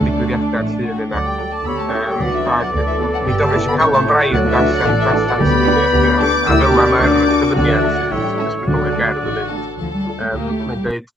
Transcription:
Already playing: A3 A4
0.00 D2 D3 A3 D4 D5
0.14 D4
0.27 F#4
0.43 D4
0.56 A1 A2 A3
0.70 D4
0.86 F#4
0.99 D4
1.11 D2 F#3 A4 D5 F#5 D6
1.25 G3 G5
1.39 F#3 F#4 A4 D5
1.52 A3 A5
1.65 D2 B3 G4 C#5 B5 E6
1.78 A3 A5
1.93 C#4 E4 A4 E5
2.06 G3 G5
2.18 D2 D3 F#3 F#4 B4 D5 F#5 D6
2.31 E3 E5
2.47 B3 F#4 B4 D5
2.58 F#3 F#5
2.72 D2 D3 A4 D5
2.85 E3 E5
3.00 B3 F#4 B4 D5
3.14 F#3 F#5
3.26 G1 G3 G4 G5 E6
3.40 A3 A5
3.54 B3 E4 G4 D5
3.67 B3 B5
3.79 A1 C#4 E4 A4 C#5 C#6 G6
3.93 A3 A5
4.06 A3 E4 G4 C#5
4.20 G3 G5
4.32 D2 F#3 F#4 D5 F#5 F#6
4.47 E3 E5
4.58 A3 D4 F#4 D5
4.72 F#3 F#5
4.86 A1 D3 A4 D5
5.00 E3 E5
5.12 A3 D4 F#4 D5
5.27 F#3 F#5
5.40 D2 D3 B3 G4 B4 B5 G6
5.66 B3 D4 F#4 G4 D5
5.94 D2 G4
6.21 B3 D4 G4 A4 D5 D6
6.47 D2 E4 G4 A#4 D5 E6
6.62 D4 D6
6.74 A#3 D4 G4 D5
6.91 C#4 C#6
7.02 D2 D4 F#4 D6
7.29 A#3 D4 G4 D5
7.56 D2 D3 A4 D5 F#6
7.69 E3 E5
7.84 A3 D4 F#4 A4
7.98 F#3 F#5
8.11 A1 G3 E4 A4 C#5 G5 E6
8.38 E3 A3 C#4 E4 A4 E5
8.67 D2 D3 F#4 A4 D5 F#6
8.95 A3 D4 F#4 A4
9.24 A1 F#4
9.52 A3 D4 A4
9.79 D2 F3 A4
9.93 G3
10.07 F4 A4 D5
10.21 A3
10.34 D2 A#3 G4
10.48 A3
10.60 E4 A4 C#5
10.75 G3
10.88 D2 F3 F4

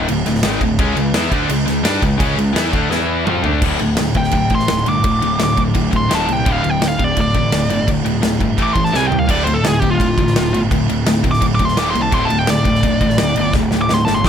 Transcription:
0.08 D1 D2 A2, crash
0.26 D1 D2 A2, snare, crash
0.35 snare
0.43 G#1 G#2 D#3 G#3, snare, crash
0.61 D1 D2 A2, kick, crash
0.78 C#2 C#3 G#3 C#4, kick, crash
0.97 C#2 C#3 G#3, crash
1.13 E2 E3 B3 E4, snare, crash
1.32 D2 D3 A3 D4, kick, crash
1.49 C#2 C#3 G#3, crash
1.66 C#2 C#3 G#3, snare, crash
1.84 G2 G3 D4 G4, snare, crash
2.02 C#2 C#3 G#3, kick, crash
2.18 C#2 C#3 G#3 C#4, kick, crash
2.35 C#2 C#3 G#3, crash
2.53 E2 E3 B3 E4, snare, crash
2.72 D2 D3 A3 D4, kick, crash
2.90 E2 E3 B3 E4, snare
3.25 F2 F3 C4 F4, mid tom
3.43 D2 D3 A3 D4, floor tom
3.60 D1 D2 A2 D3, kick, crash
3.79 D1 D2 A2, crash
3.97 D1 D2 A2, snare, crash
4.14 D1 D2 A2 G5, kick, crash
4.24 snare
4.31 D1 D2 A2, kick, crash
4.50 A1 D2 A2, kick, crash
4.55 C6
4.59 snare
4.68 D1 D2 A2, snare, crash
4.86 G1 D2 A2 D6, crash
5.04 D1 D2 A2, kick, crash
5.22 D1 D2 A2, crash
5.38 D1 D2 A2, snare, crash
5.43 D6
5.57 D1 D2 A2, kick, crash
5.74 D1 D2 A2, kick, crash
5.91 D1 D2 A2, kick, crash
5.97 C6
6.09 D#1 D#2 A#2 D#3, snare, crash
6.15 A5
6.27 C2 D#2 A#2, crash
6.33 G5
6.45 D1 D2 A2 D3, kick, crash
6.52 F5
6.63 D1 D2 A2, crash
6.70 G5
6.81 D1 D2 A2, snare, crash
6.88 F5
6.99 D1 D2 A2, kick, crash
7.04 D5
7.16 D1 D2 A2, kick, crash
7.21 D5
7.34 A1 D2 A2, kick, crash
7.52 D1 D2 A2, snare, crash
7.69 G1 D2 A2, crash
7.87 D1 D2 A2, kick, crash
8.05 D1 D2 A2, crash
8.22 D1 D2 A2, snare, crash
8.40 G1 D2 A2, kick, crash
8.58 A1 A2 E3 A3, kick, crash
8.63 D6
8.73 A1 A2 E3 C6, kick, crash
8.84 A5, snare
8.92 C2 C3 G3 C4 G#5, snare
9.07 C2 C3 G3 G5
9.12 floor tom
9.19 F5
9.27 D1 D2 A2 D3 D5, kick, crash
9.44 D1 D2 A2 C5, crash
9.54 A4
9.64 D1 D2 A2 G#4, snare, crash
9.80 D1 D2 A2 G4, kick, crash
9.90 F4
10.00 D1 D2 A2, kick, crash
10.17 A1 D2 A2, kick, crash
10.27 snare
10.36 D1 D2 A2, snare, crash
10.53 G1 D2 A2, crash
10.71 D1 D2 A2, kick, crash
10.89 D1 D2 A2, crash
11.06 D1 D2 A2, snare, crash
11.23 D1 D2 A2, kick, crash
11.31 D6, snare
11.41 D1 D2 A2, kick, crash
11.55 D6
11.59 D1 D2 A2, kick, crash
11.65 C6, snare
11.77 D#1 D#2 A#2 D#3 D6, snare, crash
11.91 D#2 A#2 C6
11.95 C2, crash
12.02 A5
12.11 D1 D2 A2 D3 C6, kick, crash
12.25 A5
12.30 D1 D2 A2, crash
12.39 G5
12.47 D1 D2 A2 D5, snare, crash
12.64 D1 D2 A2, kick, crash
12.75 snare
12.83 D1 D2 A2, kick, crash
13.01 A1 D2 A2, kick, crash
13.10 snare
13.18 D1 D2 A2, snare, crash
13.36 G1 D2 A2, crash
13.53 D1 D2 A2, kick, snare
13.71 D1 D2 A2, snare
13.82 D6
13.89 D1 D2 A2, snare
13.94 C6
14.05 G1 D2 A2 A5, snare
14.14 C6
14.24 A1 A2 E3 A3, kick, snare

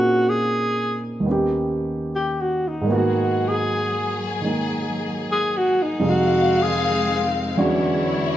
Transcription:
Already playing: A#2 A#3 C4 C#4 D#4 F#4 G#4
0.29 G#4
1.20 D#2 D#3
1.26 B3 C#4
1.31 G4
2.15 G4
2.41 F#4
2.68 D#4
2.81 G#2 D#3
2.87 F#3 A#3 B3 G#4
2.92 F#4
3.48 G#4
4.42 D#3 G#3 A#3 D#4
5.32 G#4
5.57 F#4
5.82 D#4
5.99 F2 C3 D#3 G#3 C4 D#4 G#4 F5
6.09 F#4
6.62 G#4
7.57 E2 D3 E3 F#3 G#3 C#4 D4 E4 F#4 C#5

